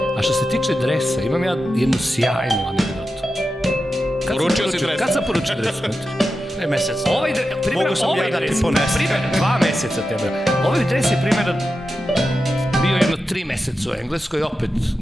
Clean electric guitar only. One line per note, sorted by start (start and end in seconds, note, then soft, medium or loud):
0.00 0.21 C5 medium
0.24 1.62 C5 medium
2.23 2.38 E5 medium
2.38 2.50 G5 medium
2.51 2.77 G5 medium
2.80 3.22 E5 medium
3.24 3.37 E5 medium
3.38 3.66 D5 medium
3.66 4.47 C5 medium
4.51 5.09 C5 medium
5.08 6.18 E5 medium
6.20 6.74 D5 medium
6.77 7.07 D5 medium
7.06 8.45 C5 medium
8.77 9.58 E5 medium
9.61 10.50 D5 medium
10.47 11.06 C5 medium
11.05 11.31 E5 medium
11.32 11.92 F5 medium
12.09 12.15 D5 medium
12.15 13.00 E5 medium
13.01 13.13 D5 medium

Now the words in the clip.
A što se tiče dresa, imam ja jednu sjajnu anegdotu. Kad sam Poručio si poručio- dres? Kad sam poručio dres? Pre mesec. Ovaj dres, primjera, Mogu sam ovaj ja da ti ponesem. Primjer, dva meseca tebra. Ovaj dres je primjera bio jedno tri meseca u Engleskoj, opet